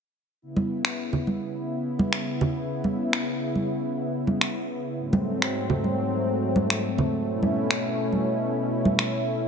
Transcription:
0.42 4.95 C#3 medium
0.42 4.95 B3 medium
0.42 4.95 E4 medium
0.56 high conga medium
0.85 finger snap medium
1.13 low conga medium
1.27 high conga medium
1.99 high conga medium
2.13 finger snap medium
2.41 low conga medium
2.84 high conga medium
3.13 finger snap medium
3.55 high conga medium
4.27 high conga medium
4.41 finger snap medium
4.99 7.25 G#2 medium
4.99 7.25 F#3 medium
4.99 9.48 A3 medium
4.99 7.25 C4 medium
5.13 high conga medium
5.42 finger snap medium
5.70 low conga medium
5.84 high conga medium
6.56 high conga medium
6.70 finger snap medium
6.98 low conga medium
7.27 9.48 B2 medium
7.27 9.48 C#4 medium
7.27 9.48 E4 medium
7.43 high conga medium
7.71 finger snap medium
8.13 high conga medium
8.85 high conga medium
8.99 finger snap medium

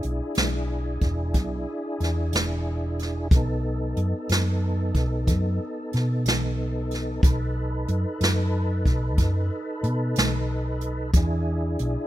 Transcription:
0.00 3.28 D4 medium
0.00 3.28 E4 medium
0.00 3.28 G#4 medium
0.00 closed hi-hat medium
0.04 0.19 B1 medium
0.35 0.99 B1 medium
0.35 snare medium
0.35 closed hi-hat medium
1.01 1.34 E1 medium
1.01 kick medium
1.01 closed hi-hat soft
1.34 1.65 B1 medium
1.34 kick medium
1.34 closed hi-hat medium
2.00 2.31 E2 medium
2.00 snare soft
2.00 closed hi-hat soft
2.33 3.27 E1 medium
2.33 snare loud
2.33 closed hi-hat medium
2.99 snare soft
2.99 closed hi-hat soft
3.31 3.93 B1 medium
3.31 7.21 A4 medium
3.31 kick loud
3.31 closed hi-hat medium
3.35 7.22 B3 medium
3.35 7.22 D#4 medium
3.97 4.12 F#2 medium
3.97 closed hi-hat medium
4.29 4.91 F#2 medium
4.29 snare medium
4.29 closed hi-hat medium
4.94 5.29 B1 medium
4.94 kick medium
4.94 closed hi-hat medium
5.27 5.58 F#2 medium
5.27 kick medium
5.27 closed hi-hat medium
5.93 6.24 B2 medium
5.93 snare soft
5.93 closed hi-hat medium
6.26 7.20 B1 medium
6.26 snare loud
6.26 closed hi-hat medium
6.91 snare soft
6.91 closed hi-hat soft
7.23 7.85 B1 medium
7.23 11.11 D#4 medium
7.23 11.11 A4 medium
7.23 11.11 B4 medium
7.23 kick loud
7.23 closed hi-hat medium
7.88 8.04 F#2 medium
7.88 closed hi-hat medium
8.21 8.82 F#2 medium
8.21 snare medium
8.21 closed hi-hat medium
8.86 9.19 B1 medium
8.86 kick medium
8.86 closed hi-hat soft
9.18 9.49 F#2 medium
9.18 kick medium
9.18 closed hi-hat medium
9.83 10.14 B2 medium
9.83 closed hi-hat medium
10.16 11.11 B1 medium
10.16 snare loud
10.16 closed hi-hat medium
10.81 closed hi-hat medium
11.13 11.75 E2 medium
11.13 12.06 D4 medium
11.13 12.06 G#4 medium
11.13 kick loud
11.13 closed hi-hat medium
11.17 12.06 E4 medium
11.79 11.95 B1 medium
11.79 closed hi-hat medium

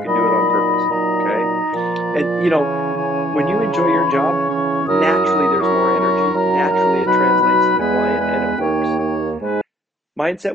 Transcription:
0.06 0.81 A#2 soft
0.06 0.48 F#3 soft
0.06 0.48 D#4 soft
0.06 0.48 D#5 soft
0.06 0.92 B5 soft
0.49 0.90 F#3 soft
0.49 0.90 D#4 soft
0.49 0.90 D#5 soft
0.90 1.56 A#2 soft
0.90 1.32 F#3 soft
0.90 1.32 D#4 soft
0.90 1.31 D#5 soft
0.90 2.15 A#5 soft
1.32 1.62 F#3 soft
1.32 1.74 D#4 soft
1.32 1.73 D#5 soft
1.73 2.46 A#2 soft
1.73 2.14 F3 soft
1.73 2.16 F4 soft
1.73 2.16 D5 soft
2.15 2.54 F3 soft
2.15 2.56 F4 soft
2.15 2.56 D5 soft
2.55 3.25 C#3 soft
2.55 2.94 E3 soft
2.55 2.94 C#4 soft
2.55 2.95 C#5 soft
2.55 3.74 G#5 soft
2.95 3.34 E3 soft
2.95 3.34 C#4 soft
2.95 3.35 C#5 soft
3.35 4.03 C#3 soft
3.35 3.73 E3 soft
3.35 3.73 C#4 soft
3.35 3.73 C#5 soft
3.73 4.12 E3 soft
3.73 4.12 C#4 soft
3.73 4.12 C#5 soft
3.73 4.13 B5 soft
4.11 4.80 C#3 soft
4.11 4.50 E3 soft
4.11 4.49 C#4 soft
4.11 4.49 C#5 soft
4.11 4.86 C#6 soft
4.49 4.88 E3 soft
4.49 4.87 C#4 soft
4.49 4.87 C#5 soft
4.86 5.53 F#2 soft
4.86 5.25 F#3 soft
4.86 5.24 E4 soft
4.86 5.24 A#4 soft
4.86 5.61 D#6 medium
5.25 5.61 F#3 soft
5.25 5.61 E4 soft
5.25 5.60 A#4 soft
5.60 6.26 F#2 soft
5.60 5.97 F#3 soft
5.60 5.97 E4 soft
5.60 5.97 A#4 soft
5.60 6.36 C#6 medium
5.98 6.34 F#3 soft
5.98 6.34 E4 soft
5.98 6.35 A#4 soft
6.34 6.98 F#2 soft
6.34 6.70 F#3 soft
6.34 6.70 E4 soft
6.34 6.71 A#4 soft
6.34 7.05 A#5 medium
6.71 7.05 F#3 soft
6.71 7.05 E4 soft
6.71 7.06 A#4 soft
7.06 7.71 B2 medium
7.06 7.41 F#3 soft
7.06 7.41 D#4 soft
7.06 7.40 B4 soft
7.06 7.78 B5 medium
7.41 7.79 F#3 soft
7.41 7.80 D#4 soft
7.41 7.79 B4 soft
7.78 8.50 E2 soft
7.78 8.18 G#3 soft
7.78 8.18 B3 soft
7.78 8.18 B4 soft
7.78 8.59 G#5 medium
8.19 8.57 G#3 soft
8.19 8.58 B3 soft
8.19 8.59 B4 soft
8.58 9.32 D#2 soft
8.58 8.99 A#3 soft
8.58 8.99 D#4 soft
8.58 8.99 C#5 soft
8.58 9.12 G5 soft
8.99 9.41 A#3 soft
8.99 9.29 D#4 soft
8.99 9.30 C#5 soft
9.41 9.61 G#2 soft
9.41 9.61 G#3 soft
9.41 9.61 D#4 soft
9.41 9.61 B4 soft
9.41 9.61 G#5 soft

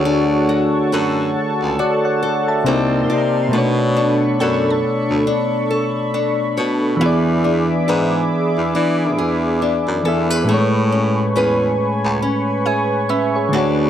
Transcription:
0.00 0.79 D2 loud
0.00 2.60 D3 medium
0.00 2.62 A3 medium
0.00 2.63 F#4 medium
0.00 2.67 G#4 medium
0.00 2.63 A4 medium
0.00 1.78 C#5 medium
0.00 2.63 F#5 medium
0.00 3.49 A5 loud
0.00 2.63 C#6 medium
0.05 2.66 D4 medium
0.49 0.91 F#4 medium
0.92 1.31 F#2 loud
0.92 1.78 F#4 medium
0.92 2.21 A4 medium
0.92 2.77 C#5 medium
1.61 1.78 C#2 medium
1.79 2.76 F#4 medium
1.79 2.04 A4 medium
1.79 2.03 D5 medium
2.05 2.46 C#5 medium
2.05 2.46 F#5 medium
2.23 2.76 A4 medium
2.48 2.90 E5 medium
2.48 2.89 A5 medium
2.64 3.12 C2 medium
2.64 3.52 C3 medium
2.64 3.53 A#3 medium
2.64 3.53 C4 medium
2.64 2.74 D4 medium
2.64 3.52 D#4 medium
2.64 3.52 A#4 medium
2.64 3.52 C6 medium
2.69 3.54 D5 medium
2.74 3.57 D#4 medium
3.10 3.49 C3 loud
3.10 4.41 D5 medium
3.49 6.95 B2 medium
3.49 6.96 A3 medium
3.53 4.31 B2 loud
3.53 7.03 B3 medium
3.53 6.98 D4 medium
3.53 6.98 A4 medium
3.53 10.45 B5 medium
3.53 6.98 C#6 medium
3.58 6.99 C#5 medium
3.97 4.40 D4 medium
4.40 4.79 F#2 loud
4.40 5.27 D4 medium
4.40 5.69 A4 medium
4.40 6.56 C#5 medium
4.40 6.36 F#5 medium
4.70 6.56 A5 medium
5.09 5.25 D2 medium
5.27 6.14 D4 medium
5.71 7.11 A4 medium
6.14 7.44 D4 medium
6.57 7.03 B2 loud
6.57 7.11 C#5 medium
6.97 9.99 E3 medium
6.97 10.01 B3 medium
6.97 10.45 D6 medium
7.01 7.79 E2 loud
7.01 10.51 E3 medium
7.01 10.45 G#4 medium
7.01 10.02 G#4 medium
7.01 10.45 E5 medium
7.01 8.96 E5 medium
7.06 10.04 D5 medium
7.44 7.87 D4 medium
7.88 8.27 G#2 loud
7.88 8.74 D4 medium
7.88 9.18 G#4 medium
7.88 10.05 B4 medium
8.57 8.73 E2 medium
8.75 9.20 E3 loud
8.75 9.61 D4 medium
9.18 9.80 E2 loud
9.18 11.36 G#4 medium
9.62 10.59 D4 medium
9.88 10.07 F#2 medium
10.04 10.51 E2 loud
10.04 10.48 E3 medium
10.04 10.49 B3 medium
10.04 10.49 G#4 medium
10.04 10.30 A4 medium
10.04 10.88 G#5 medium
10.08 10.50 E5 medium
10.30 10.59 B4 medium
10.36 11.16 B5 medium
10.45 13.47 A2 medium
10.45 13.49 G#3 medium
10.45 13.53 A3 medium
10.49 11.27 A2 loud
10.49 13.90 B4 medium
10.49 12.63 B4 medium
10.49 13.50 G#5 medium
10.49 13.50 B5 medium
10.49 13.90 C#6 medium
10.54 12.65 C#5 medium
10.92 11.35 C#4 medium
11.36 11.75 E2 medium
11.36 12.22 C#4 medium
11.36 12.65 G#4 medium
11.36 13.64 B4 medium
12.05 12.21 C#2 loud
12.22 13.09 C#4 medium
12.66 13.63 G#4 medium
12.66 13.08 C#5 medium
12.66 13.90 E5 medium
12.66 13.08 G#5 medium
13.09 13.90 C#4 medium
13.09 13.34 B4 medium
13.09 13.34 E5 medium
13.09 13.90 B5 medium
13.35 13.77 G#4 medium
13.35 13.57 C#5 medium
13.49 13.90 D3 medium
13.49 13.90 A3 medium
13.53 13.90 D2 loud
13.53 13.90 D4 medium
13.53 13.90 F#4 medium
13.53 13.90 F#5 medium
13.53 13.90 A5 medium
13.58 13.90 C#5 medium

